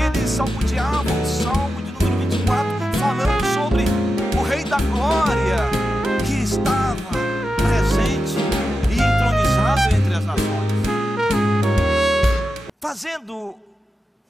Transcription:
Already playing: B1
0.14 A1 B2 F#3 A3 B3 C#4 D#4 F#4, kick, hi-hat pedal, ride
0.46 snare, ride
0.61 C#2 B2 F#3 A3 D#4, kick, ride
0.76 snare
0.92 snare
1.06 D#2 B2 F#3 B3 D#4 A4, kick, hi-hat pedal, ride
1.10 A3 D#4
1.40 snare, ride
1.53 E2 E3 G#3 B3 D#4, kick, ride
1.99 F#2 E3 G#3 B3 D#4 E4 F#4 G#4, kick, hi-hat pedal, ride
2.32 snare, ride
2.46 G#2 E3 G#3 B3 D#4 G#4, kick, ride
2.80 E4
2.93 B2 E3 G#3 B3, kick, snare, hi-hat pedal, ride
2.97 D#4 F#4
3.24 F3 A#3 C#4 G#4, kick, ride
3.39 A#2 G#3 C#4 G4, kick, ride
3.43 F4
3.71 G#3 A#3 C4 C#4 F4, kick
3.85 F2 A#2 G#3 C#4 F4, kick, hi-hat pedal, ride
4.17 D#3 A#3 C#4 G4, muted upright bass stroke, ride
4.32 D#2 D#3 A#3 C#4, kick, ride
4.37 G4
4.64 snare
4.78 C#2 D#3 A#3 C#4 G4, kick, hi-hat pedal, ride
4.94 snare
5.09 D#3 G#3 C4 G4, snare, ride
5.25 C2 G#3 C4 D#4 G4 A#4, kick, ride
5.57 G#4, ride
5.72 A#1 G#3 C4 D#4 G4, kick, hi-hat pedal, ride
6.03 G#3 C4 D#4 F4 G4 C5, muted upright bass stroke, ride
6.18 G#1 F3 G#3 D#4, kick, ride
6.23 G4
6.51 G#3 C4 D#4 F4 G4
6.65 G1 F3 G#3 D#4, kick, hi-hat pedal, ride
6.69 G4
6.96 muted upright bass stroke, ride
7.11 A#1 A#2 G#3 C#4 F4 C5, kick, ride
7.44 A#4
7.58 G#1 A#2 G#3 C#4 F4, kick, hi-hat pedal, ride
7.91 G3 C#4 D#4 F4 A#4 C#5, ride
8.04 D#2 D#3 A#3 C#4 G4, kick, ride
8.34 D#3 G3 A#3 C#4 F4 G4, snare
8.38 D#4 A#4
8.50 C#2 D#3 A#3 C#4 G4, kick, snare, hi-hat pedal, ride
8.83 kick, ride
8.96 G#1 G#3 C4 D#4 F5, kick, ride
9.00 G4
9.31 D#5
9.43 C2 G#3 C4 D#4 G4, kick, hi-hat pedal, ride
9.76 G5, ride
9.90 G2 G#3 C4 D#4 G4, kick, ride
10.34 G#2 D#3 G#3 C4 D#4 G4 A#4, kick, hi-hat pedal, ride
10.38 C4 D#4 G4
10.69 ride
10.83 A#2 G#3 C#4 F4 G#4, kick, ride
11.17 A#4
11.30 G#2 A#2 G#3 C#4 F4 G#4, kick, hi-hat pedal, ride
11.62 G3 C#4 D#4 F4 A#4 C#5, ride
11.77 D#2 D#3 A#3 C#4, kick, ride
11.81 G4
12.23 kick, hi-hat pedal, crash, ride
12.56 ride

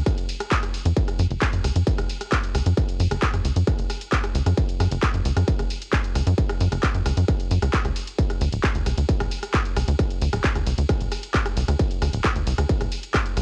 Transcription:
0.06 kick, cross-stick, closed hi-hat, ride
0.18 closed hi-hat, ride
0.29 open hi-hat, ride
0.40 cross-stick, closed hi-hat, ride
0.52 kick, clap, closed hi-hat, ride
0.63 cross-stick, closed hi-hat, ride
0.74 open hi-hat, ride
0.85 F2, closed hi-hat, ride
0.97 kick, closed hi-hat, ride
1.08 cross-stick, closed hi-hat, ride
1.19 F#2, open hi-hat, ride
1.31 F#1, closed hi-hat, ride
1.42 kick, cross-stick, clap, closed hi-hat, ride
1.53 F#2, closed hi-hat, ride
1.64 C#2, cross-stick, open hi-hat, ride
1.76 F#2, closed hi-hat, ride
1.87 kick, closed hi-hat, ride
1.98 F#1, cross-stick, closed hi-hat, ride
2.09 open hi-hat, ride
2.21 cross-stick, closed hi-hat, ride
2.32 kick, clap, closed hi-hat, ride
2.43 closed hi-hat, ride
2.55 C#2, cross-stick, open hi-hat, ride
2.66 F#2, closed hi-hat, ride
2.77 kick, cross-stick, closed hi-hat, ride
2.88 closed hi-hat, ride
3.00 F#2, open hi-hat, ride
3.11 F#1, cross-stick, closed hi-hat, ride
3.22 kick, clap, closed hi-hat, ride
3.34 F#2, cross-stick, closed hi-hat, ride
3.45 C#2, open hi-hat, ride
3.56 F#2, closed hi-hat, ride
3.67 kick, cross-stick, closed hi-hat, ride
3.79 F#1, closed hi-hat, ride
3.90 cross-stick, open hi-hat, ride
4.01 closed hi-hat, ride
4.12 kick, clap, closed hi-hat, ride
4.24 cross-stick, closed hi-hat, ride
4.35 C#2, open hi-hat, ride
4.46 F#2, cross-stick, closed hi-hat, ride
4.58 kick, closed hi-hat, ride
4.69 closed hi-hat, ride
4.80 F#2, cross-stick, open hi-hat, ride
4.91 F#1, closed hi-hat, ride
5.03 kick, cross-stick, clap, closed hi-hat, ride
5.14 F#2, closed hi-hat, ride
5.25 C#2, open hi-hat, ride
5.37 F#2, cross-stick, closed hi-hat, ride
5.48 kick, closed hi-hat, ride
5.59 F#1, cross-stick, closed hi-hat, ride
5.70 open hi-hat, ride
5.82 closed hi-hat, ride
5.93 kick, cross-stick, clap, closed hi-hat, ride
6.04 closed hi-hat, ride
6.15 C#2, cross-stick, open hi-hat, ride
6.27 F#2, closed hi-hat, ride
6.38 kick, closed hi-hat, ride
6.49 cross-stick, closed hi-hat, ride
6.61 F#2, open hi-hat, ride
6.72 F#1, cross-stick, closed hi-hat, ride
6.83 kick, clap, closed hi-hat, ride
6.94 F#2, closed hi-hat, ride
7.06 C#2, cross-stick, open hi-hat, ride
7.17 F#2, closed hi-hat, ride
7.28 kick, cross-stick, closed hi-hat, ride
7.40 closed hi-hat, ride
7.51 F#2, open hi-hat, ride
7.62 C#2, cross-stick, closed hi-hat, ride
7.73 kick, clap, closed hi-hat, ride
7.85 C#2, cross-stick, closed hi-hat, ride
7.96 open hi-hat, ride
8.07 closed hi-hat, ride
8.18 kick, closed hi-hat, ride
8.30 cross-stick, closed hi-hat, ride
8.41 D2, open hi-hat, ride
8.52 D1, closed hi-hat, ride
8.64 kick, cross-stick, clap, closed hi-hat, ride
8.75 D2, closed hi-hat, ride
8.86 C2, cross-stick, open hi-hat, ride
8.97 D2, closed hi-hat, ride
9.09 kick, closed hi-hat, ride
9.20 D1, cross-stick, closed hi-hat, ride
9.31 open hi-hat, ride
9.43 cross-stick, closed hi-hat, ride
9.54 kick, clap, closed hi-hat, ride
9.65 closed hi-hat, ride
9.76 C2, cross-stick, open hi-hat, ride
9.88 D2, closed hi-hat, ride
9.99 kick, cross-stick, closed hi-hat, ride
10.10 closed hi-hat, ride
10.21 D2, open hi-hat, ride
10.33 D1, cross-stick, closed hi-hat, ride
10.44 kick, clap, closed hi-hat, ride
10.55 D2, cross-stick, closed hi-hat, ride
10.66 C2, open hi-hat, ride
10.78 D2, closed hi-hat, ride
10.89 kick, cross-stick, closed hi-hat, ride
11.01 D1, closed hi-hat, ride
11.12 cross-stick, open hi-hat, ride
11.23 closed hi-hat, ride
11.34 kick, clap, closed hi-hat, ride
11.46 cross-stick, closed hi-hat, ride
11.57 C2, open hi-hat, ride
11.68 D2, cross-stick, closed hi-hat, ride
11.79 kick, closed hi-hat, ride
11.91 closed hi-hat, ride
12.02 D2, cross-stick, open hi-hat, ride
12.13 D1, closed hi-hat, ride
12.24 kick, cross-stick, clap, closed hi-hat, ride
12.36 D2, closed hi-hat, ride
12.47 C2, open hi-hat, ride
12.58 D2, cross-stick, closed hi-hat, ride
12.70 kick, closed hi-hat, ride
12.81 D1, cross-stick, closed hi-hat, ride
12.92 open hi-hat, ride
13.03 closed hi-hat, ride
13.15 kick, cross-stick, clap, closed hi-hat, ride
13.26 closed hi-hat, ride
13.37 C2, cross-stick, open hi-hat, ride

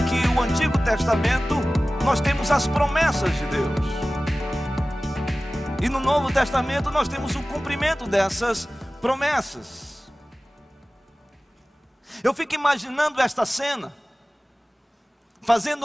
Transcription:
Already playing: B4 E5 G5 E6
0.00 G3 B3 E4 G4
0.11 E2, closed hi-hat
0.24 E2, kick, clap, closed hi-hat
0.37 G3 B3 E4 G4, closed hi-hat
0.49 E2, open hi-hat
0.62 D2, closed hi-hat
0.74 E2 G3 B3 E4 G4, kick, closed hi-hat
0.87 closed hi-hat
1.00 E2, open hi-hat
1.12 E2 G3 B3 E4 G4, clap, closed hi-hat
1.25 E2, kick, clap, closed hi-hat
1.37 closed hi-hat
1.50 E2 F#3 A3 D4 A4, open hi-hat
1.63 E2, closed hi-hat
1.75 D2 A4 D5 F#5 D6, kick, closed hi-hat
1.88 closed hi-hat
2.00 D2 F#3 A3 D4 F#4, open hi-hat
2.13 D2, closed hi-hat
2.26 D2, kick, clap, closed hi-hat
2.38 F#3 A3 D4 F#4, closed hi-hat
2.51 D2, open hi-hat
2.63 D2, closed hi-hat
2.76 A1 F#3 A3 D4 F#4, kick, closed hi-hat
2.89 closed hi-hat
3.01 D2, open hi-hat
3.14 C2 F#3 A3 D4 F#4, closed hi-hat
3.26 D2, kick, clap, closed hi-hat
3.39 closed hi-hat
3.52 D2 F#3 A3 D4 A4, open hi-hat
3.64 D2, closed hi-hat
3.77 D2, kick, closed hi-hat
3.90 closed hi-hat
4.02 D2 F#3 A3 D4 F#4, open hi-hat
4.15 D2, closed hi-hat
4.27 D2, kick, clap, closed hi-hat
4.40 F#3 A3 D4 F#4, closed hi-hat
4.53 D2, open hi-hat
4.65 C2, closed hi-hat
4.78 D2 F#3 A3 D4 F#4, kick, closed hi-hat
4.91 closed hi-hat
5.03 D2, open hi-hat
5.16 D2 F#3 A3 D4 F#4, clap, closed hi-hat
5.28 D2, kick, clap, closed hi-hat
5.41 closed hi-hat
5.53 D2 F#3 A3 D4 F#4, open hi-hat
5.66 D2 G3 B3 E4 G4, closed hi-hat
5.79 E2 B4 E5 G5 E6, kick, closed hi-hat
5.91 closed hi-hat
6.04 E2 G3 B3 E4 G4, closed hi-hat
6.16 E2, closed hi-hat
6.29 E2, kick, clap, closed hi-hat
6.42 G3 B3 E4 G4, closed hi-hat
6.54 E2, closed hi-hat
6.67 E2, closed hi-hat
6.79 E1 G3 B3 E4 G4, kick, closed hi-hat
6.92 closed hi-hat
7.05 E2, closed hi-hat
7.17 D2 G3 B3 E4 G4, closed hi-hat
7.30 E2, kick, clap, closed hi-hat
7.43 closed hi-hat
7.55 E2 G3 B3 E4 A4, closed hi-hat
7.68 E2, closed hi-hat
7.80 E2 F#6, kick, closed hi-hat
7.93 closed hi-hat
8.06 E2 G3 B3 E4 G4, closed hi-hat
8.18 E2, closed hi-hat
8.31 E2, kick, clap, closed hi-hat
8.43 G3 B3 E4 G4, closed hi-hat
8.56 E2, closed hi-hat
8.69 D2, closed hi-hat
8.81 E2 G3 B3 E4 G4, kick, closed hi-hat
8.94 closed hi-hat
9.06 E2, closed hi-hat
9.19 E2 G3 B3 E4 G4, clap, closed hi-hat
9.32 E2, kick, clap, closed hi-hat
9.44 closed hi-hat
9.57 E2 F#3 A3 D4 A4, closed hi-hat
9.69 E2, closed hi-hat
9.82 D2 A4 D5 F#5 D6, kick, closed hi-hat
9.95 closed hi-hat
10.07 D2 F#3 A3 D4 F#4, closed hi-hat
10.20 D2, closed hi-hat
10.32 D2, kick, clap, closed hi-hat
10.45 F#3 A3 D4 F#4, closed hi-hat
10.57 D2, closed hi-hat
10.70 D2, closed hi-hat
10.83 F#3 A3 D4 F#4, kick, closed hi-hat
10.96 closed hi-hat
11.08 D2, closed hi-hat
11.20 C2 F#3 A3 D4 F#4, closed hi-hat
11.33 D2, kick, clap, closed hi-hat
11.46 closed hi-hat
11.58 D2 F#3 A3 D4 A4, closed hi-hat
11.71 D2, closed hi-hat
11.84 D2, kick, closed hi-hat
11.96 closed hi-hat
12.09 D2 F#3 A3 D4 F#4, closed hi-hat
12.21 D2, closed hi-hat
12.34 D2, kick, clap, closed hi-hat
12.47 F#3 A3 D4 F#4, closed hi-hat
12.59 D2, closed hi-hat
12.72 C2, closed hi-hat
12.84 D2 F#3 A3 D4 F#4, kick, closed hi-hat
12.97 closed hi-hat
13.10 A1, closed hi-hat
13.22 C2 F#3 A3 D4 F#4, clap, closed hi-hat
13.35 C2, kick, clap, closed hi-hat
13.48 closed hi-hat
13.60 C2 F#3 A3 D4 F#4, closed hi-hat
13.73 C2 F#3 A3 D4 F#4, closed hi-hat

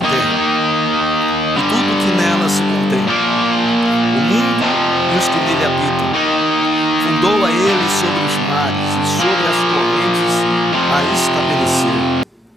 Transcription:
0.03 D#3 A#3 D#4
1.56 G2 D3 G3
3.07 A#2 F3 A#3
4.61 F2 C3 F3
6.13 D#3 A#3 D#4
7.67 G2 D3 G3
9.19 A#2 F3 A#3
10.72 F2 C3 F3

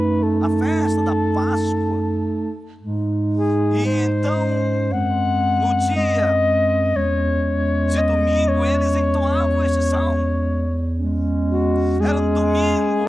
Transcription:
Already playing: F#2 A3 D#4 B4
0.23 A4
2.80 G#2 G#3 D#4
3.34 G#4
3.84 G#3 D#4 C5
4.36 C#4
4.90 F#2 G#3 C4 F#5
5.94 G#3 C4 D#5
6.95 E2 G#3 C#4 C#5
7.98 D#5
8.49 C#5
10.98 G#3 C#4
11.50 F#4
12.00 G#3 C#4 G#4

